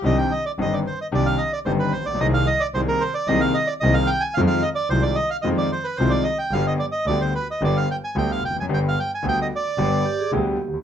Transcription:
<<
  \new Staff \with { instrumentName = "Bandoneon" } { \time 4/4 \key c \minor \tempo 4 = 111 ees''16 g''16 ees''16 d''16 ees''16 d''16 c''16 ees''16 d''16 f''16 ees''16 d''16 c''16 b'16 c''16 d''16 | ees''16 f''16 ees''16 d''16 c''16 bes'16 c''16 d''16 ees''16 f''16 ees''16 d''16 ees''16 f''16 g''16 aes''16 | f''16 f''16 ees''16 d''16 c''16 d''16 ees''16 f''16 ees''16 d''16 c''16 b'16 c''16 d''16 ees''16 g''16 | f''16 ees''16 d''16 ees''16 d''16 c''16 b'16 ees''16 d''16 f''16 g''16 aes''16 g''16 f''16 g''16 aes''16 |
g''16 f''16 g''16 aes''16 g''16 ees''16 d''4. r4 | }
  \new Staff \with { instrumentName = "Vibraphone" } { \time 4/4 \key c \minor r1 | r1 | r1 | r1 |
r2 r8 g'16 aes'16 g'4 | }
  \new Staff \with { instrumentName = "Grand piano" } { \clef bass \time 4/4 \key c \minor <c, c ees c' d' g'>8 r8 <g,, g, ees c' d' g'>8 r8 <c, c ees c' d' g'>8 r8 <g,, g, ees c' d' g'>8 r32 a,,32 bes,,32 b,,32 | <c, c ees bes c' aes'>8 r8 <c, c ees bes c' aes'>8 r8 <c, c ees bes c' aes'>8 r8 <c, c ees bes c' aes'>8 r8 | <f, ees f aes c' f'>8 r8 <c, c ees aes c' f'>8 r8 <f, ees f aes c' f'>8 r8 <c, c ees aes c' f'>8 r8 | <g,, g, d g b g'>8 r8 <d, d g b g'>8 r8 <g,, g, d g b g'>8 r8 <d, d g b g'>8 r32 e,32 f,32 fis,32 |
<g,, g, d g b g'>8 r8 <d, d g b g'>8 r8 <g,, g, d g b g'>8 r8 <d, d g b g'>8 r32 d,32 ees,32 r32 | }
  \new Staff \with { instrumentName = "Double bass" } { \clef bass \time 4/4 \key c \minor c,8 r8 g,,8 r8 c,8 r8 g,,8 bes,,8 | c,8 r8 c,8 r8 c,8 r8 c,8 r8 | f,8 r8 c,8 r8 f,8 r8 c,8 r8 | g,,8 r8 d,8 r8 g,,8 r8 d,8 f,,8 |
g,,8 r8 d,8 r8 g,,8 r8 d,8 ees,8 | }
>>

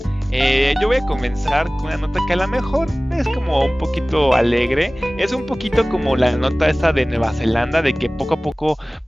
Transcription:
<<
  \new Staff \with { instrumentName = "Clean electric guitar" } { \time 4/4 \key g \major \tempo 4 = 84 r8 fis''8 g''4 a''4 b''4 | r8 b'8 c''4 c''4 b'4 | a'2. r4 | }
  \new Staff \with { instrumentName = "Steel-string acoustic guitar" } { \time 4/4 \key g \major << { r8 d'4 b8 b'8 d'4 b'8 | r8 e'4 c'8 g'8 e'4 g'8 | <fis d' fis'>8 fis'4 d'8 fis'8 fis'4 a'8 | } \\ { g,4 g4 d4 g4 | c4 g4 g,4 g4 | d4 fis4 a,4 fis4 | } >> }
  \new Staff \with { instrumentName = "Upright bass" } { \clef bass \time 4/4 \key g \major g,,1 | c,1 | d,1 | }
>>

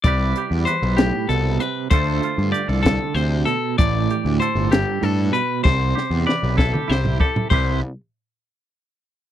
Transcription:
<<
  \new Staff \with { instrumentName = "Clean electric guitar" } { \time 6/8 \key c \major \tempo 4. = 64 d''4 c''8 g'8 a'8 b'8 | c''4 d''8 a'8 c''8 a'8 | d''4 c''8 g'8 a'8 b'8 | c''4 d''8 a'8 c''8 a'8 |
c''8 r2 r8 | }
  \new Staff \with { instrumentName = "Clean electric guitar" } { \time 6/8 \key c \major << { <g e' g' b'>8 g'8 b'2 | <a f' a'>8 f'8 g'16 a'4.~ a'16 | r8 g'8 a'2 | r8 g'8 b'8 e'16 g'16 e'8 g'8 |
<g e' g' b'>8 r2 r8 | } \\ { r4. a,8 b,8 c8 | d4. d8 c8 b,8 | a,4. g,8 a,8 b,8 | c2. |
c8 r2 r8 | } >> }
  \new Staff \with { instrumentName = "Picked electric bass" } { \clef bass \time 6/8 \key c \major c,8 r16 e,16 r16 b,,8 r16 c,8 r8 | d,8 r16 g,16 r16 c,8 r16 d,8 r8 | a,,8 r16 d,16 r16 g,,8 r16 g,8 r8 | c,8 r16 e,16 r16 b,,8 r16 c,8 r8 |
c,8 r2 r8 | }
  \new DrumStaff \with { instrumentName = "Drums" } \drummode { \time 6/8 <hh bd>8 hh8 hh8 <hh sn>8 hh8 hh8 | <hh bd>8 hh8 hh8 <hh bd sn>8 hh8 hh8 | <hh bd>8 hh8 hh8 <hh sn>8 hh8 hh8 | <bd sn>8 sn8 sn8 <bd sn>16 toml16 sn16 tomfh16 bd16 tomfh16 |
<cymc bd>4. r4. | }
>>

